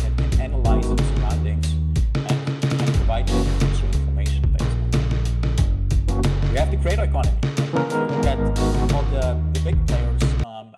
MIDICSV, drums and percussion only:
0, 0, Header, 1, 2, 480
1, 0, Start_track
1, 0, Key_signature, 5, "minor"
1, 0, Tempo, 659341
1, 227, Time_signature, 4, 2, 24, 8
1, 7597, End_track
2, 0, Start_track
2, 0, Title_t, "Drums"
2, 133, Note_on_c, 9, 38, 46
2, 206, Note_off_c, 9, 38, 0
2, 233, Note_on_c, 9, 36, 102
2, 234, Note_on_c, 9, 42, 77
2, 305, Note_off_c, 9, 36, 0
2, 307, Note_off_c, 9, 42, 0
2, 471, Note_on_c, 9, 36, 81
2, 475, Note_on_c, 9, 42, 62
2, 544, Note_off_c, 9, 36, 0
2, 547, Note_off_c, 9, 42, 0
2, 601, Note_on_c, 9, 42, 43
2, 674, Note_off_c, 9, 42, 0
2, 711, Note_on_c, 9, 42, 79
2, 719, Note_on_c, 9, 38, 111
2, 784, Note_off_c, 9, 42, 0
2, 792, Note_off_c, 9, 38, 0
2, 848, Note_on_c, 9, 38, 45
2, 921, Note_off_c, 9, 38, 0
2, 949, Note_on_c, 9, 42, 63
2, 1022, Note_off_c, 9, 42, 0
2, 1188, Note_on_c, 9, 42, 86
2, 1261, Note_off_c, 9, 42, 0
2, 1425, Note_on_c, 9, 42, 60
2, 1427, Note_on_c, 9, 36, 89
2, 1497, Note_off_c, 9, 42, 0
2, 1499, Note_off_c, 9, 36, 0
2, 1564, Note_on_c, 9, 38, 54
2, 1637, Note_off_c, 9, 38, 0
2, 1665, Note_on_c, 9, 42, 80
2, 1673, Note_on_c, 9, 38, 106
2, 1738, Note_off_c, 9, 42, 0
2, 1746, Note_off_c, 9, 38, 0
2, 1799, Note_on_c, 9, 38, 53
2, 1872, Note_off_c, 9, 38, 0
2, 1906, Note_on_c, 9, 42, 63
2, 1914, Note_on_c, 9, 38, 80
2, 1967, Note_off_c, 9, 42, 0
2, 1967, Note_on_c, 9, 42, 57
2, 1975, Note_off_c, 9, 38, 0
2, 1975, Note_on_c, 9, 38, 79
2, 2028, Note_off_c, 9, 42, 0
2, 2028, Note_on_c, 9, 42, 67
2, 2036, Note_off_c, 9, 38, 0
2, 2036, Note_on_c, 9, 38, 89
2, 2087, Note_off_c, 9, 42, 0
2, 2087, Note_on_c, 9, 42, 66
2, 2095, Note_off_c, 9, 38, 0
2, 2095, Note_on_c, 9, 38, 89
2, 2139, Note_off_c, 9, 42, 0
2, 2139, Note_on_c, 9, 42, 84
2, 2143, Note_on_c, 9, 36, 109
2, 2167, Note_off_c, 9, 38, 0
2, 2212, Note_off_c, 9, 42, 0
2, 2216, Note_off_c, 9, 36, 0
2, 2383, Note_on_c, 9, 46, 73
2, 2456, Note_off_c, 9, 46, 0
2, 2517, Note_on_c, 9, 38, 41
2, 2590, Note_off_c, 9, 38, 0
2, 2622, Note_on_c, 9, 42, 77
2, 2630, Note_on_c, 9, 38, 109
2, 2695, Note_off_c, 9, 42, 0
2, 2703, Note_off_c, 9, 38, 0
2, 2859, Note_on_c, 9, 42, 62
2, 2932, Note_off_c, 9, 42, 0
2, 3100, Note_on_c, 9, 42, 85
2, 3173, Note_off_c, 9, 42, 0
2, 3229, Note_on_c, 9, 36, 85
2, 3302, Note_off_c, 9, 36, 0
2, 3343, Note_on_c, 9, 42, 60
2, 3351, Note_on_c, 9, 38, 39
2, 3415, Note_off_c, 9, 42, 0
2, 3423, Note_off_c, 9, 38, 0
2, 3586, Note_on_c, 9, 42, 75
2, 3594, Note_on_c, 9, 38, 99
2, 3659, Note_off_c, 9, 42, 0
2, 3667, Note_off_c, 9, 38, 0
2, 3720, Note_on_c, 9, 38, 44
2, 3793, Note_off_c, 9, 38, 0
2, 3825, Note_on_c, 9, 42, 64
2, 3898, Note_off_c, 9, 42, 0
2, 3955, Note_on_c, 9, 38, 44
2, 4027, Note_off_c, 9, 38, 0
2, 4060, Note_on_c, 9, 42, 88
2, 4063, Note_on_c, 9, 36, 100
2, 4132, Note_off_c, 9, 42, 0
2, 4136, Note_off_c, 9, 36, 0
2, 4299, Note_on_c, 9, 42, 64
2, 4304, Note_on_c, 9, 36, 88
2, 4372, Note_off_c, 9, 42, 0
2, 4377, Note_off_c, 9, 36, 0
2, 4429, Note_on_c, 9, 42, 44
2, 4502, Note_off_c, 9, 42, 0
2, 4539, Note_on_c, 9, 42, 86
2, 4547, Note_on_c, 9, 38, 103
2, 4612, Note_off_c, 9, 42, 0
2, 4620, Note_off_c, 9, 38, 0
2, 4677, Note_on_c, 9, 38, 42
2, 4750, Note_off_c, 9, 38, 0
2, 4784, Note_on_c, 9, 42, 63
2, 4857, Note_off_c, 9, 42, 0
2, 5025, Note_on_c, 9, 42, 83
2, 5098, Note_off_c, 9, 42, 0
2, 5267, Note_on_c, 9, 42, 62
2, 5268, Note_on_c, 9, 36, 85
2, 5340, Note_off_c, 9, 42, 0
2, 5341, Note_off_c, 9, 36, 0
2, 5408, Note_on_c, 9, 38, 56
2, 5480, Note_off_c, 9, 38, 0
2, 5510, Note_on_c, 9, 42, 80
2, 5518, Note_on_c, 9, 38, 98
2, 5583, Note_off_c, 9, 42, 0
2, 5591, Note_off_c, 9, 38, 0
2, 5653, Note_on_c, 9, 38, 53
2, 5726, Note_off_c, 9, 38, 0
2, 5752, Note_on_c, 9, 42, 60
2, 5825, Note_off_c, 9, 42, 0
2, 5891, Note_on_c, 9, 38, 38
2, 5964, Note_off_c, 9, 38, 0
2, 5991, Note_on_c, 9, 42, 84
2, 5992, Note_on_c, 9, 36, 106
2, 6063, Note_off_c, 9, 42, 0
2, 6065, Note_off_c, 9, 36, 0
2, 6231, Note_on_c, 9, 46, 72
2, 6304, Note_off_c, 9, 46, 0
2, 6367, Note_on_c, 9, 38, 43
2, 6440, Note_off_c, 9, 38, 0
2, 6471, Note_on_c, 9, 42, 83
2, 6479, Note_on_c, 9, 38, 108
2, 6544, Note_off_c, 9, 42, 0
2, 6552, Note_off_c, 9, 38, 0
2, 6712, Note_on_c, 9, 42, 64
2, 6785, Note_off_c, 9, 42, 0
2, 6953, Note_on_c, 9, 42, 89
2, 7026, Note_off_c, 9, 42, 0
2, 7079, Note_on_c, 9, 36, 85
2, 7152, Note_off_c, 9, 36, 0
2, 7194, Note_on_c, 9, 42, 69
2, 7202, Note_on_c, 9, 38, 41
2, 7267, Note_off_c, 9, 42, 0
2, 7275, Note_off_c, 9, 38, 0
2, 7430, Note_on_c, 9, 42, 82
2, 7438, Note_on_c, 9, 38, 103
2, 7502, Note_off_c, 9, 42, 0
2, 7510, Note_off_c, 9, 38, 0
2, 7568, Note_on_c, 9, 38, 43
2, 7597, Note_off_c, 9, 38, 0
2, 7597, End_track
0, 0, End_of_file